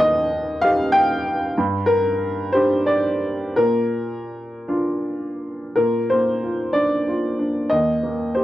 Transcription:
Already playing: D#2
0.00 D#5
0.61 D#4 G4 F5
0.92 G5
1.58 G2
1.86 A#4
2.52 D4 G4 C5
2.86 D5
3.56 A#2 A#4
4.68 D4 F4
5.76 A#2 A#4
6.10 A#3 C5
6.43 F4
6.73 D4 D5
7.08 F4
7.39 D4
7.70 D#2 D#5
8.03 A#3
8.35 G4 C5

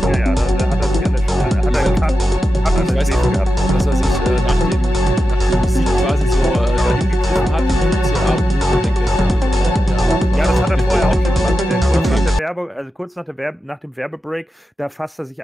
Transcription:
Already playing: F#3 F#4 C#5 A5
0.03 F#1 F#3, closed hi-hat, mid tom
0.14 F#3, kick, closed hi-hat
0.26 C4, closed hi-hat
0.37 F#1, kick, open hi-hat
0.49 F#4, closed hi-hat
0.60 G3, kick, closed hi-hat
0.72 F#3, closed hi-hat, mid tom
0.82 G1, open hi-hat
0.94 E3, closed hi-hat
1.05 F#3, kick, closed hi-hat
1.17 F#3, closed hi-hat
1.28 F#1, open hi-hat
1.40 F#4, closed hi-hat, mid tom
1.51 G3, kick, closed hi-hat
1.63 F#4, closed hi-hat
1.74 F#1, open hi-hat
1.86 F#1 F#3, closed hi-hat, mid tom
1.97 F#3, kick, closed hi-hat
2.09 C4, closed hi-hat
2.20 F#1, open hi-hat
2.32 F#4, closed hi-hat
2.43 G3, kick, closed hi-hat
2.55 F#3, closed hi-hat, mid tom
2.66 E1, open hi-hat
2.78 E3, closed hi-hat
2.89 F#3, kick, closed hi-hat
3.01 F#3, closed hi-hat
3.11 B1, open hi-hat
3.23 F#4, closed hi-hat, mid tom
3.34 G3, kick, closed hi-hat
3.46 F#4, closed hi-hat
3.57 F#1, open hi-hat
3.69 F#1 F#3, closed hi-hat, mid tom
3.80 F#3, kick, closed hi-hat
3.92 C4, closed hi-hat
4.03 F#1, kick, open hi-hat
4.15 F#4, closed hi-hat
4.26 G3, kick, closed hi-hat
4.38 F#3, closed hi-hat, mid tom
4.49 E1, open hi-hat
4.61 E3, closed hi-hat
4.72 F#3, kick, closed hi-hat
4.84 F#3, closed hi-hat
4.95 F#1, open hi-hat
5.07 F#4, closed hi-hat, mid tom
5.18 G3, kick, closed hi-hat
5.30 F#4, closed hi-hat
5.40 F#1, open hi-hat
5.52 F#1 F#3, closed hi-hat, mid tom
5.63 F#3, kick, closed hi-hat
5.75 C4, closed hi-hat
5.86 F#1, open hi-hat
5.98 E3, closed hi-hat
6.09 G3, kick, closed hi-hat
6.21 F#3, closed hi-hat, mid tom
6.32 E1, open hi-hat
6.44 E3, closed hi-hat
6.55 F#3, kick, closed hi-hat
6.67 F#3, closed hi-hat
6.78 B1, open hi-hat
6.90 F#4, closed hi-hat, mid tom
7.01 G3, kick, closed hi-hat
7.13 F#4, closed hi-hat
7.24 F#1, open hi-hat
7.36 F#1 F#3, closed hi-hat, mid tom
7.47 F#3, kick, closed hi-hat
7.59 C4, closed hi-hat
7.69 F#1, kick, open hi-hat
7.81 E3, closed hi-hat
7.92 G3, kick, closed hi-hat
8.04 F#3, closed hi-hat, mid tom
8.15 G1, open hi-hat
8.27 E3, closed hi-hat
8.38 F#3, kick, closed hi-hat
8.50 F#3, closed hi-hat
8.61 F#1, open hi-hat
8.73 F#4, closed hi-hat, mid tom
8.84 G3, kick, closed hi-hat
8.96 F#4, closed hi-hat
9.07 F#1, open hi-hat
9.19 F#1 F#3, closed hi-hat, mid tom
9.30 F#3, kick, closed hi-hat
9.42 C4, closed hi-hat
9.53 F#1, open hi-hat
9.65 E3, closed hi-hat
9.76 G3, kick, closed hi-hat
9.88 F#3, closed hi-hat, mid tom
9.98 E1, open hi-hat
10.11 E3, closed hi-hat
10.21 F#3, kick, closed hi-hat
10.33 F#3, open hi-hat
10.44 B1, open hi-hat
10.56 F#4, closed hi-hat, mid tom
10.67 G3, kick, closed hi-hat
10.79 F#4, closed hi-hat, mid tom
10.90 F#1, open hi-hat
11.02 F#1 F#3, closed hi-hat, mid tom
11.13 F#3, kick, closed hi-hat
11.25 C4, closed hi-hat
11.36 A1, kick, open hi-hat
11.48 E3, closed hi-hat
11.59 G3, closed hi-hat
11.71 F#3, closed hi-hat, mid tom
11.82 C#2, open hi-hat
11.94 E3, closed hi-hat
12.05 F#3 A3 C#4 F#4, kick, closed hi-hat, crash, shaker
12.17 F#3, closed hi-hat, shaker
12.28 F#1, open hi-hat

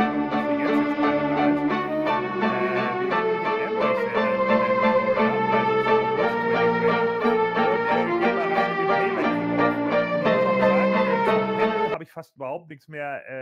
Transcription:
Already playing: D2 D4
0.31 A3 D5 F#5
0.65 A3 D5 F#5
1.02 D2 A3 D5 F#5
1.37 A3 D5 F#5
1.70 A3 F#4 D5 F#5
1.89 D#4
2.05 C2 A3 F#4 D5 A5
2.41 A3 D5 A5
2.76 A3 D5 A5
3.11 C2 A3 A4 D5 A5
3.45 A3 D5 A5
3.80 A3 C5 D5 A5
3.98 A#4
4.15 C2 A3 C5 D5 A5
4.49 A3 D5 A5
4.82 A3 D5 A5
5.16 C2 A3 A4 D5 A5
5.51 A3 D5 A5
5.87 A3 D5 A5
6.18 A#3 D5
6.22 A#1 A#4 G5
6.54 A#3 D5 G5
6.87 A#3 D5 G5
7.20 A#1 A#3 A4 D5
7.25 G5
7.54 A#3 D5 G5
7.74 A#4
7.88 A#3 A4 D5 G5
8.08 F4
8.22 A#1 A#3 G4 D5 G5
8.55 A#3 D5 G5
8.88 A#3 D5 G5
9.22 A#1 A#3 D4 D5 G5
9.58 A#3 D5 G5
9.91 A#3 D5 G5
10.25 C2 A3 C5 D#5 A5
10.60 A3 D#5 A5
10.93 A3 D#5 A5
11.11 A#4
11.26 C2 A3 A4 D#5 A5
11.60 A3 D#5 A5

